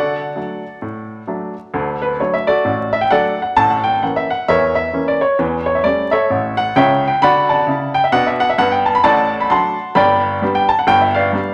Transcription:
upright piano
Already playing: D3 F#4 A4 D5 F#5
0.36 F#3 A3 D4
0.82 A2
1.27 F#3 A3 D4
1.74 D2 D3
2.02 B4
2.20 F#3 A3 D4 C#5
2.34 E5
2.47 F#4 A4 D5
2.65 A1 A2
2.93 E5
3.01 G5
3.10 F#3 A3 D4 A4 D5 F#5
3.42 F#5
3.57 A1 A2 A5
3.70 F#5
3.84 G5
4.03 E3 A#3 C#4 F#5
4.16 E5
4.30 F#5
4.48 E2 E3 A#4 C#5 E5
4.75 E5
4.93 E3 A#3 C#4
5.08 D5
5.21 C#5
5.39 E2 E3
5.66 C#5
5.75 E5
5.84 G3 A3 C#4 D5
6.11 A4 C#5 E5
6.30 A1 A2
6.57 F#5
6.76 C#2 C#3 C#5 E5 G5
7.08 G5
7.22 D3 F#4 D5 F#5 B5
7.49 D5 F#5 A5
7.67 C#3 E4
7.94 G5
8.04 E5
8.12 B2 D4 F#5
8.26 E5
8.40 F#5
8.49 E5
8.58 G2 B3 F#5
8.72 G5
8.86 A5
8.95 B5
9.04 A1 A2 D5 F#5 A5
9.40 B5
9.50 F#3 A3 D4 F#5 A5 C6
9.95 G1 G2 D5 G5 B5
10.42 G3 B3 D4
10.55 G5
10.69 A5
10.79 F#5
10.87 G1 G2 G5
11.01 E5
11.14 B4 D5 F5
11.32 G3 B3 D4

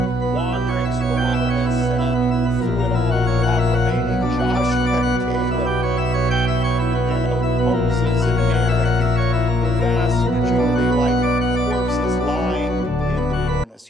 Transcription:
pipe organ
0.05 B1 B2
0.22 B3
0.37 E4
0.53 G4
0.69 C#5
0.85 E5
1.01 C#5
1.17 G5
1.33 E5
1.50 C#5
1.66 E4
1.82 B3
1.98 E4
2.15 B3
2.31 E4
2.46 B3
2.62 A#1 A#2
2.79 A#3
2.95 E4
3.11 F#4
3.27 C#5
3.43 F#5
3.59 E5
3.75 F#5
3.91 B1 B2
4.07 F#3
4.22 D4
4.39 F#4
4.55 D5
4.71 F#5
4.86 D5
5.02 F#5
5.18 B1 B2
5.34 B3
5.51 E4
5.66 G4
5.83 C#5
5.98 E5
6.14 C#5
6.31 G5
6.48 E5
6.64 C#5
6.79 E4
6.95 B3
7.10 E4
7.26 B3
7.43 E4
7.58 B3
7.73 A#1 A#2
7.89 A#3
8.06 E4
8.22 F#4
8.37 C#5
8.53 F#5
8.69 E5
8.85 F#5
9.01 E5
9.17 C#5
9.33 E4
9.49 A#3
9.64 E4
9.80 A#3
9.96 E4
10.12 A#3
10.27 B1 B2
10.43 F#3
10.59 D4
10.75 F#4
10.92 B4
11.07 F#5
11.23 D5
11.41 F#5
11.56 D5
11.72 B4
11.88 D4
12.04 F#3
12.20 D4
12.36 F#3
12.54 D4
12.70 F#3
12.86 D1 D2
13.00 D3
13.17 B3
13.33 F#4
13.48 B4

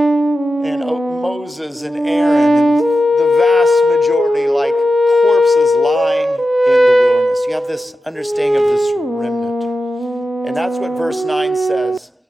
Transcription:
french horn
Already playing: D4
0.36 C#4
0.83 B3
1.77 D4
2.81 A#4
4.18 G#4
4.64 A#4
5.96 C#5
6.38 B4
8.15 G#4
9.06 A#3
10.00 B3
11.10 F#4

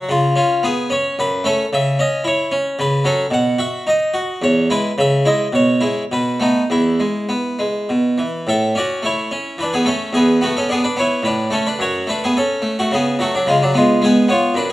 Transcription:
harpsichord
0.09 C#3 F4
0.36 C#4 F4
0.63 B3 G#4
0.90 C#4 C#5
1.19 F#2 B4
1.44 A3 C#4 A4
1.73 C#3 E5
1.99 C#4 D#5
2.24 E4 C#5
2.52 C#4
2.79 C#3 B4
3.05 F#3 C#4 A4
3.31 B2 F#5
3.58 F#4 E5
3.87 D#4 D#5
4.14 F#4
4.42 E2 C#5
4.70 G#3 E4 B4
4.98 C#3 E5
5.25 G#3 E4 D#5
5.53 B2 C#5
5.81 G#3 E4
6.12 B2 B4
6.40 A3 B3 D#4
6.70 E2 E4
7.00 G#3
7.29 B3
7.59 G#3
7.89 B2
8.18 E3
8.47 A2 A4 E5
8.75 C#4 F#4 D5
9.02 A3 E4 C#5
9.31 C#4
9.58 E3 D4 B4
9.73 B3 G#4
9.85 A3 C#4 A4
10.13 E2 B3 G#4
10.41 A3 B3 F#4
10.57 C#4 A4
10.69 B3 D4 G#4
10.84 D4 B4
10.97 B3 E4 C#5
11.23 A2 D4 B4
11.51 A3 C#4 A4
11.67 D4 B4
11.79 F#2 F#4 C#5
12.07 A3 D4 B4
12.24 B3 G#4
12.37 C#4 A4
12.62 A3
12.79 A3 F#4
12.91 C#3 B3 G#4
13.19 F#3 A3 F#4
13.35 F#3 D4
13.47 C#3 G#3 F4
13.62 F#3 D4
13.74 G#3 B3 F4
14.02 G#3 B3 G#4
14.28 B3 F4 C#5
14.54 F#2 D4 B4

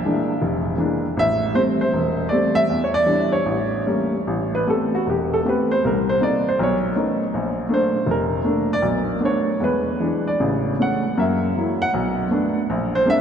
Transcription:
grand piano
Already playing: E5
0.05 E3 G#3 A#3 D4
0.42 F1
0.78 E3 G#3 A#3 D4
1.17 A1 E5
1.54 G3 A3 C4 C5
1.81 C5
1.93 E1
2.29 G3 A3 C4 D5
2.55 E5
2.70 E2
2.84 C#5
2.94 D5
3.06 E3 G3 D4
3.32 C#5
3.46 A1
3.86 G3 A3 A#3 C#4
4.27 A1
4.55 B4
4.67 A3 B3 C4 G4 A4
4.95 F#4
5.06 E1 G4
5.34 A4
5.45 A3 B3 C4 G4 B4
5.71 C5
5.85 C2 A#4
6.09 C5
6.20 A#3 C4 D#4 D5
6.48 C5
6.59 B1 C#5
6.96 A3 B3 C#4 D#4
7.34 A#1
7.69 A3 A#3 D4
7.74 C5
8.06 F1
8.11 A#4
8.44 A3 A#3 D4
8.73 D5
8.82 B1
9.20 A3 B3 D4
9.25 C#5
9.60 E2 G#3 B4
10.00 E3 G#3 D4
10.28 D5
10.40 A1 C#3
10.79 G#3 A3 C#4 F#5
11.17 F#2 A#3 E5
11.56 F#3 A#3 E4
11.82 F#5
11.94 B1
12.31 A3 B3 D4
12.70 A#1
12.95 C5
13.06 G#3 A#3 C4 D4
13.10 E5

